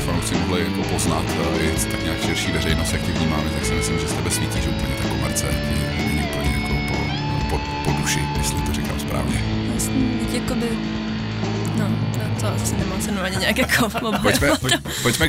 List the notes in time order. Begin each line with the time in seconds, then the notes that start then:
Already playing: D3 A3 D4
0.01 snare
0.10 A1 A2 E3 A3
0.34 G2 G3 D4 G4, snare, clap, open hi-hat
0.81 A1 A2 E3 A3, snare
1.06 snare
1.28 E2 E3 B3 E4, snare, clap
1.42 snare
1.53 C#5, snare
1.66 snare
1.75 A1 A2 E3, kick, ride
1.80 A3
1.88 snare
2.00 ride
2.22 A1 F#5, snare, clap, ride
2.44 A1 E5, ride
2.69 E2, kick, ride
2.89 A1 C#5, kick, ride
3.16 A1, snare, clap, ride
3.38 E1 C#5, ride
3.61 A1 A2 E3 A4, kick, ride
3.65 A3
3.76 snare
3.88 ride
4.09 A1, snare, clap, ride
4.32 A1 B4, ride
4.55 E2 C#5, kick, ride
4.80 A1, kick, ride
5.02 A1, snare, clap, ride
5.17 snare
5.23 E1 D5
5.29 ride
5.50 D2 D3 A3 D4, kick, ride
5.76 ride
5.92 F#5
5.97 D2, snare, ride
6.19 D2 E5
6.23 ride
6.43 A2 F#5, kick, ride
6.63 F#5
6.70 D2, kick, ride
6.91 D2, snare, ride
7.09 A5
7.14 A1, ride
7.39 D2 D3 A3, kick, ride
7.44 D4
7.65 ride
7.85 D2, snare, ride
8.10 D2, ride
8.35 A2, kick, ride
8.58 D2, kick, ride
8.81 D2, snare
9.04 A1, mid tom
9.19 floor tom
9.29 A1 A2 E3 A3, kick, crash
9.53 kick, crash
9.65 crash
9.77 kick, crash
9.88 crash
10.00 kick, crash
10.13 crash
10.24 kick, crash
10.37 crash
10.48 kick, crash
10.61 crash
10.71 kick, crash
10.83 crash
10.95 kick, crash
11.08 crash
11.19 kick, crash
11.31 crash
11.43 snare
11.54 snare
11.66 high tom
11.78 high tom
11.89 high tom
12.01 mid tom
12.13 mid tom
12.25 mid tom
12.36 mid tom
12.48 mid tom
12.60 floor tom
12.73 floor tom
12.79 A1 A2 E3 A3, kick, snare, crash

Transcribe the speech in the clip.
fanoušci mohli jako poznat eh, i tak nějak širší veřejnost, jak tě vnímáme, tak si myslím, že z tebe svítí, že úplně ta komerce ti není úplně jako po, po, po duši, jestli to říkám správně. Jasně, teď jakoby No, no, to asi nemá cenu ani nějak jako pojďme, pojď, pojďme